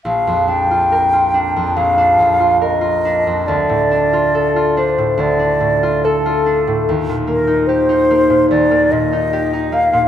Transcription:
<<
  \new Staff \with { instrumentName = "Flute" } { \time 4/4 \key bes \major \tempo 4 = 71 f''8 g''4. f''4 ees''4 | d''4. c''8 d''4 a'4 | r8 bes'8 c''4 d''8 ees''4 f''8 | }
  \new Staff \with { instrumentName = "Harp" } { \time 4/4 \key bes \major bes,,16 f,16 d'16 f'16 bes'16 f'16 d'16 f,16 bes,,16 d'16 f,16 f'16 bes'16 f'16 d'16 f,16 | d,16 a,16 d'16 f'16 a'16 f'16 d'16 a,16 d,16 d'16 a,16 f'16 a'16 f'16 d'16 a,16 | ees,16 bes,16 bes16 ees'16 g'16 ees'16 bes16 bes,16 ees,16 bes16 bes,16 ees'16 g'16 ees'16 bes16 bes,16 | }
>>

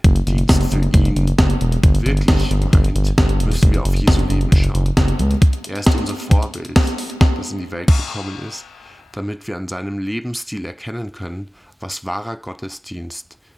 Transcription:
<<
  \new Staff \with { instrumentName = "Analog synth bass" } { \clef bass \time 4/4 \key fis \mixolydian \tempo 4 = 134 fis,,8 fis,,8 fis,,8 fis,,8 fis,,8 fis,,8 fis,,8 e,,8 | g,,8 g,,8 g,,8 g,,8 g,,8 g,,8 g,,8 e,,8 | fis,,8 fis,,8 fis,,8 fis,,8 fis,,8 fis,,8 fis,,8 cis,8 | r1 |
r1 | r1 | }
  \new DrumStaff \with { instrumentName = "Drums" } \drummode { \time 4/4 <hh bd>16 hh16 hh16 hh16 <hh bd sn>16 hh16 hh16 hh16 <hh bd>16 hh16 hh16 hh16 <hh bd sn>16 hh16 hh16 hh16 | <hh bd>16 hh16 hh16 hh16 <hh bd sn>16 hh16 hh16 hh16 <hh bd>16 hh16 hh16 hh16 <hh bd sn>16 hh16 hh16 hh16 | <hh bd>16 hh16 hh16 hh16 <hh bd sn>16 hh16 hh16 hh16 <hh bd>16 hh16 hh16 hh16 <hh bd sn>16 hh16 hh16 hh16 | <hh bd>16 hh16 hh16 hh16 <hh bd sn>16 hh16 hh16 hh16 <hh bd>16 hh16 hh16 hh16 <hh bd sn>16 hh16 hho16 hh16 |
<bd sn>4 r8 <cymc bd>8 r4 r4 | r4 r4 r4 r4 | }
>>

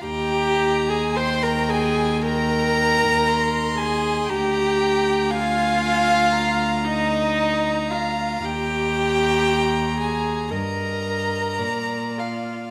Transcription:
<<
  \new Staff \with { instrumentName = "Violin" } { \time 4/4 \key ees \major \tempo 4 = 57 bes''4 g''4 g''4 c'''4 | bes''4 aes''8 aes''8 bes''4 bes''4 | bes''2 ees''4 d''4 | }
  \new Staff \with { instrumentName = "Violin" } { \time 4/4 \key ees \major g''8. aes''16 c'''16 bes''16 aes''8 bes''4. aes''8 | g''4 f''4. ees''4 f''8 | g''4. aes''8 bes''4. f''8 | }
  \new Staff \with { instrumentName = "Viola" } { \time 4/4 \key ees \major g'8. aes'16 c''16 bes'16 aes'8 bes'4. aes'8 | g'4 f'4. ees'4 f'8 | g'4. aes'8 bes'4. f'8 | }
  \new Staff \with { instrumentName = "Cello" } { \clef bass \time 4/4 \key ees \major ees,1 | d,1 | ees,2 g,4 bes,4 | }
>>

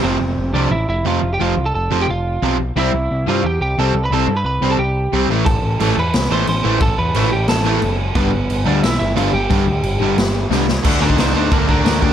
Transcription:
<<
  \new Staff \with { instrumentName = "Lead electric guitar" } { \time 4/4 \key f \lydian \tempo 4 = 178 <c' c''>4. <d' d''>8 <e' e''>8 <e' e''>8 <f' f''>8. <g' g''>16 | <f' f''>8. <a' a''>16 <a' a''>8. <g' g''>16 <f' f''>4. r8 | <e' e''>4. <f' f''>8 <g' g''>8 <g' g''>8 <a' a''>8. <b' b''>16 | <a' a''>8. <b' b''>16 <b' b''>8. <a' a''>16 <g' g''>4. r8 |
<a' a''>4. <b' b''>4 <c'' c'''>8 <c'' c'''>4 | <a' a''>8 <b' b''>4 <g' g''>8 <a' a''>4. r8 | <b b'>4. <d' d''>8 <e' e''>8 <e' e''>8 <f' f''>8 <g' g''>8~ | <g' g''>2. r4 |
r8 <ees' c''>8 <ees' c''>8 <ees' c''>8 <d' bes'>8 <d' bes'>8 <d' bes'>8 <bes g'>8 | }
  \new Staff \with { instrumentName = "Overdriven electric guitar" } { \clef bass \time 4/4 \key f \lydian <f, c f>8 r4 <f, c f>8 r4 <f, c f>8 r8 | <f, c f>8 r4 <f, c f>8 r4 <f, c f>8 r8 | <c g c'>8 r4 <c g c'>8 r4 <c g c'>8 r8 | <c g c'>8 r4 <c g c'>8 r4 <c g c'>8 <a, e a>8 |
r4 <a, e a>8 r4 <a, e a>8 r8 <a, e a>8 | r4 <a, e a>8 r4 <a, e a>8 r4 | <g, d g>8 r4 <g, d g>8 r4 <g, d g>8 r8 | <g, d g>8 r4 <g, d g>8 r4 <g, d g>8 r8 |
<d a d'>8 <d a d'>8 <d a d'>8 <d a d'>8 <d a d'>8 <d a d'>8 <d a d'>8 <d a d'>8 | }
  \new Staff \with { instrumentName = "Overdriven electric guitar" } { \clef bass \time 4/4 \key f \lydian <f, c f>8 r4 <f, c f>8 r4 <f, c f>8 r8 | <f, c f>8 r4 <f, c f>8 r4 <f, c f>8 r8 | <c g c'>8 r4 <c g c'>8 r4 <c g c'>8 r8 | <c g c'>8 r4 <c g c'>8 r4 <c g c'>8 <a, e a>8 |
r4 <a, e a>8 r4 <a, e a>8 r8 <a, e a>8 | r4 <a, e a>8 r4 <a, e a>8 r4 | <g, d g>8 r4 <g, d g>8 r4 <g, d g>8 r8 | <g, d g>8 r4 <g, d g>8 r4 <g, d g>8 r8 |
<d a d'>8 <d a d'>8 <d a d'>8 <d a d'>8 <d a d'>8 <d a d'>8 <d a d'>8 <d a d'>8 | }
  \new Staff \with { instrumentName = "Picked electric bass" } { \clef bass \time 4/4 \key f \lydian f,,8 f,,8 f,,8 c,8 a,,8 f,,8 f,,8 f,,8 | f,,8 c,8 f,,8 f,,8 f,,4 b,,4 | c,8 c,8 c,8 g,8 e,8 c,8 c,8 c,8 | c,8 g,8 c,8 c,8 c,4 c,8 a,,8 |
a,,8 a,,8 a,,8 e,8 c,8 a,,8 a,,8 a,,8 | a,,8 e,8 a,,8 a,,8 a,,4 fis,,4 | g,,8 g,,8 g,,8 d,8 b,,8 g,,8 g,,8 g,,8 | g,,8 d,8 g,,8 r8 g,,4 c,4 |
d,8 d,8 c,8 d,8 d,8 d,8 d,8 d,8 | }
  \new DrumStaff \with { instrumentName = "Drums" } \drummode { \time 4/4 r4 r4 r4 r4 | r4 r4 r4 r4 | r4 r4 r4 r4 | r4 r4 r4 r4 |
<cymc bd>4 cymc4 <cymc sn>4 cymc4 | <cymc bd>4 cymc4 <cymc sn>4 cymc4 | <cymc bd>4 cymc4 <cymc sn>4 cymc4 | <cymc bd>4 cymc4 <cymc sn>4 sn8 sn8 |
<cymc bd>8. bd16 <cymc sn>4 <cymc bd>8 bd8 <cymc sn>8 bd8 | }
>>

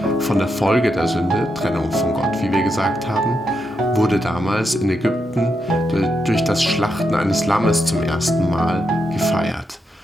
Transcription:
<<
  \new Staff \with { instrumentName = "Felt piano" } { \time 3/4 \key e \major \tempo 4 = 95 << { cis''8 dis''8 e''8 fis''8 gis''8 dis''8 | e''8 gis''8 a''8 gis''8 a''8 gis''8 | fis''2 dis''8 e''8 | gis''8 fis''8 e''8 cis''8 dis''8 e''8 |
cis''8 dis''8 e''8 fis''8 gis''8 e''8 | } \\ { e'4. r4. | cis''4. r4. | dis''2 r4 | b'4. r4. |
gis'4. r4. | } >> }
  \new Staff \with { instrumentName = "Felt piano" } { \clef bass \time 3/4 \key e \major cis,8 gis,8 cis8 e8 cis8 e8 | cis,8 a,8 cis8 cis'8 cis8 cis'8 | b,8 fis8 dis8 fis'8 b8 fis'8 | e,8 b,8 e8 gis8 e8 gis8 |
e,8 b,8 e8 gis8 e8 gis8 | }
>>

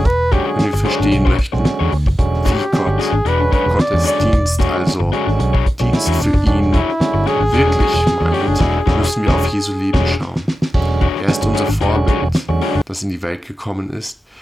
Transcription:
<<
  \new Staff \with { instrumentName = "Flugelhorn" } { \time 4/4 \key e \mixolydian \tempo 4 = 112 b'8 g'16 gis'4 r2 r16 | r8 g'4 gis'8 b'8 b'8 d''8 d''8~ | d''8 r2 r8 e'8 d'8 | d'8 e'4 gis'2 g'16 gis'16~ |
gis'2. r4 | r1 | }
  \new Staff \with { instrumentName = "Overdriven electric guitar" } { \time 4/4 \key e \mixolydian r8 <d' fis' gis' cis''>16 r8. <d' fis' gis' cis''>8 r16 <d' fis' gis' cis''>8 r8 <d' fis' gis' cis''>16 r8 | r8 <d' fis' gis' cis''>16 r8. <d' fis' gis' cis''>16 r16 <d' fis' gis' d''>16 r16 <d' fis' gis' cis''>16 r8. <d' fis' gis' d''>16 r16 | r8 <d' fis' gis' cis''>16 r8. <d' fis' gis' cis''>16 r8 <d' fis' gis' cis''>16 r8. <d' fis' gis' cis''>16 r8 | r8 <d' fis' gis' cis''>16 r8. <d' fis' gis' cis''>16 r16 <d' fis' gis' d''>16 r16 <d' fis' gis' cis''>16 r8. <d' fis' gis' d''>8 |
<d' fis' gis' d''>8 <d' fis' gis' cis''>8 r16 <d' fis' gis' cis''>8 r8. <d' fis' gis' cis''>8 r4 | r8 <d' fis' gis' cis''>16 r8. <d' fis' gis' cis''>16 r16 <d' fis' gis' d''>16 r16 <d' fis' gis' cis''>16 r8. <d' fis' gis' d''>8 | }
  \new Staff \with { instrumentName = "Tonewheel organ" } { \clef bass \time 4/4 \key e \mixolydian r8 <d fis gis cis'>8. r16 <d fis gis cis'>8. r8 <d fis gis c' cis'>8. r8 | <d fis gis cis'>8. r16 <d fis gis cis'>8. r8 <d fis gis cis'>8. r16 <d fis gis cis'>8. | r8 <d fis gis cis'>8. r16 <d fis gis cis'>8. r8 <d fis gis cis'>8. r8 | <d fis gis cis'>8. r16 <d fis gis cis'>8. r8 <d fis gis cis'>8. r16 <d fis gis cis'>8. |
<d fis gis e'>8 <d fis gis e'>8 r16 <d fis gis cis'>8 r8. <d fis gis cis'>8 r4 | <d fis gis cis'>8. r16 <d fis gis cis'>8. r8 <d fis gis cis'>8. r16 <d fis gis cis'>8. | }
  \new Staff \with { instrumentName = "Fingered electric bass" } { \clef bass \time 4/4 \key e \mixolydian e,,8. r8 g,,16 r16 gis,,16 b,,8 r16 b,,16 r16 e,16 d,16 fis,,16 | e,,8. r8 g,,16 r16 gis,,16 e,,8 r16 e,,16 r16 e,16 r16 fis,,16 | e,,8. r8 g,,16 r16 gis,,16 b,,8 r16 b,,16 r16 e,16 e,,16 fis,,16 | e,,8. r8 g,,16 r16 gis,,16 e,,8 r16 e,,16 r16 e,16 r16 fis,,16 |
e,,8 e,,8 r16 e,,8 r8. e,,8 r4 | e,,8. r8 g,,16 r16 gis,,16 e,,8 r16 e,,16 r16 e,16 r16 fis,,16 | }
  \new DrumStaff \with { instrumentName = "Drums" } \drummode { \time 4/4 <hh bd>8 <hh bd>8 <hh sn>8 hh16 sn16 hh16 bd16 <hh bd>16 sn16 <hh sn>8 hho16 bd16 | <hh bd>16 sn16 <hh bd>16 sn16 <hh sn>8 <hh sn>8 hh8 <hh bd>16 sn16 <hh sn>8 hho8 | <hh bd>8 <hh bd>8 <hh sn>8 hh16 sn16 hh16 bd16 <hh bd>16 sn16 <hh sn>8 hho16 bd16 | <hh bd>16 sn16 <hh bd>16 sn16 <hh sn>8 <hh sn>8 hh8 <hh bd>16 sn16 <hh sn>8 hho8 |
<cymc bd sn>8 <bd sn>8 r16 <bd sn>8. r8 <cymc bd sn>8 sn16 sn16 sn16 sn16 | <cymc bd>16 sn16 <hh bd>16 sn16 <hh sn>8 <hh sn>8 hh8 <hh bd>8 <hh sn>8 <hho sn>8 | }
>>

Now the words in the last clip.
Wenn wir verstehen möchten, wie Gott Gottes Dienst, also Dienst für ihn, wirklich meint, müssen wir auf Jesu Leben schauen. Er ist unser Vorbild, das in die Welt gekommen ist,